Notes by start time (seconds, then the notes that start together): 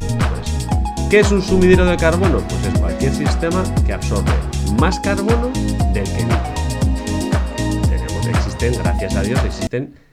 Already playing: A#3 C4 D#4 G#4 A#4 D#5 G#5
0.09 A#2, closed hi-hat, shaker
0.20 A#1, kick, snare, clap, closed hi-hat, shaker
0.35 shaker
0.46 D#2, open hi-hat, shaker
0.60 A#1, closed hi-hat, shaker
0.69 G#3 B3 E4 F#4 F#5 G#5, kick, closed hi-hat, shaker
0.81 F#4
0.85 G#5, shaker
0.97 C#2 G#3 B3 E4, open hi-hat, shaker
1.10 G#3 B3 F#4, closed hi-hat, shaker
1.22 B5, kick, snare, clap, closed hi-hat, shaker
1.37 shaker
1.48 F#1 G#3 B3 E4, open hi-hat, shaker
1.62 E5, closed hi-hat, shaker
1.73 A#5, kick, closed hi-hat, shaker
1.87 G#5, shaker
1.99 C#2, open hi-hat, shaker
2.12 F#2, closed hi-hat, shaker
2.24 F#1 E5, kick, snare, clap, closed hi-hat, shaker
2.38 closed hi-hat, shaker
2.50 B1, open hi-hat, shaker
2.63 F#1, closed hi-hat, shaker
2.75 G#3 B3 E4 D#5, kick, closed hi-hat, shaker
2.89 C#5, snare, shaker
3.00 C#2 G#3 B3 E4, open hi-hat, shaker
3.14 G#3 B3 F#4, closed hi-hat, shaker
3.26 F#5, kick, snare, clap, closed hi-hat, shaker
3.40 shaker
3.51 F#1 G#3 B3 E4, open hi-hat, shaker
3.65 closed hi-hat, shaker
3.77 kick, closed hi-hat, shaker
3.91 shaker
4.01 C#2, open hi-hat, shaker
4.16 closed hi-hat, shaker
4.27 kick, snare, clap, closed hi-hat, shaker
4.42 shaker
4.53 C#2, open hi-hat, shaker
4.67 closed hi-hat, shaker
4.78 G#3 A#3 C4 D#4 G#4 C5 A#5, kick, closed hi-hat, shaker
4.92 G#5, shaker
5.03 F1 G#3 C4 D#4, open hi-hat, ride, shaker
5.17 G#3 C4 F4, closed hi-hat, shaker
5.29 D#5 G#5, kick, snare, clap, closed hi-hat, shaker
5.43 A#5, shaker
5.54 A#1 G#3 C4 D#4, open hi-hat, ride, shaker
5.68 closed hi-hat, shaker
5.79 F5, kick, closed hi-hat, shaker
5.94 shaker
6.05 F1, open hi-hat, ride, shaker
6.19 A#2, closed hi-hat, shaker
6.30 A#1 F5, kick, snare, clap, closed hi-hat, shaker
6.44 F#5, closed hi-hat, shaker
6.56 D#2 A#5, open hi-hat, ride, shaker
6.70 A#1, closed hi-hat, shaker
6.81 G#3 C4 D#4, kick, closed hi-hat, shaker
6.96 snare, shaker
7.07 F1 G#3 C4 D#4, open hi-hat, ride, shaker
7.21 G#3 C4 F4, closed hi-hat, shaker
7.32 kick, snare, clap, closed hi-hat, shaker
7.46 shaker
7.58 A#1 G#3 C4 D#4, open hi-hat, ride, shaker
7.71 closed hi-hat, shaker
7.83 kick, closed hi-hat, shaker
7.97 shaker
8.08 F1, open hi-hat, ride, shaker
8.22 A#2, closed hi-hat, shaker
8.34 A#1, kick, snare, clap, closed hi-hat, shaker
8.48 shaker
8.60 D#2, open hi-hat, ride, shaker
8.73 A#1, closed hi-hat, shaker
8.85 G#3 B3 E4 F#4 B4 G#5, kick, closed hi-hat, shaker
8.99 E5, shaker
9.08 C#2 G#3 B3 E4 F#4, open hi-hat, ride, shaker
9.24 G#3 B3 F#4, closed hi-hat, shaker
9.35 E5, kick, snare, clap, closed hi-hat, shaker
9.50 shaker
9.61 F#1 G#3 B3 E4 E5, open hi-hat, ride, shaker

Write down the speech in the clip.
Entonces, ¿qué es un sumidero de carbono? Pues es cualquier sistema que absorbe más carbono del que emite. Tenemos, existen, gracias a Dios, existen